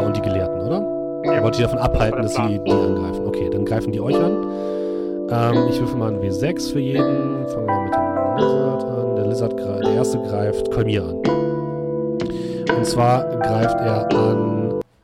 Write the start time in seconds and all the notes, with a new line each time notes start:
Already playing: D3 D4 F4 B4 E5
1.24 D3 D4 F4 B4
1.29 E5
2.66 G3 D4 F4 A4
2.71 B4
4.09 G3 D4 F4 A4
4.14 D5
5.51 C3 C4 D4 E4
5.56 B4
6.94 C3 C4 D4 E4
6.99 D5
7.68 G5 B5
7.92 E5 G5
8.16 C5 E5
8.37 A2 A3 C4 G4
8.42 B4
9.80 A2 A3 C4 G4
9.85 A4
11.24 D2 D3 A3 E4 F4, kick, closed hi-hat
11.29 B4
12.20 B1, kick, closed hi-hat
12.66 D3 A3 E4, cross-stick, closed hi-hat
12.71 F4 B4
13.17 A1 E5
13.41 E5 G5
13.63 F1 D5 F5, kick, closed hi-hat
13.88 B4 D5
14.10 G1 G3 D4 F4, kick, closed hi-hat
14.14 A4 B4